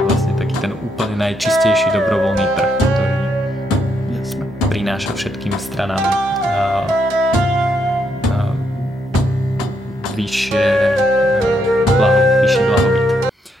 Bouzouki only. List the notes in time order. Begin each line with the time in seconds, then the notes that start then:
1.45 E4
2.37 C4
2.59 C4
2.80 C#4
5.98 G4
6.04 F4
6.12 G4
6.43 F4
6.89 E4
7.10 E4
7.34 F4
10.51 C#4
10.98 C4
11.41 A#3
11.88 C4
12.56 A#3
13.22 C4